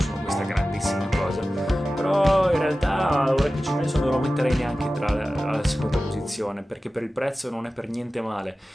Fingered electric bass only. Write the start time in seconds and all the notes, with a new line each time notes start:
0.00 D2
0.28 G2
0.57 G1
0.85 G2
1.13 G1
1.42 G2
1.70 D2
1.98 D3
2.27 A1
2.54 D3
2.83 D2
3.11 D3
3.39 D2
3.67 D3
3.96 D2
4.23 D3
4.53 A1
4.80 D3
5.09 D2
5.36 D3
5.66 D2
5.94 G1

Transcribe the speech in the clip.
sono questa grandissima cosa, però in realtà ora che ci penso non lo metterei neanche tra alla seconda posizione, perché per il prezzo non è per niente male.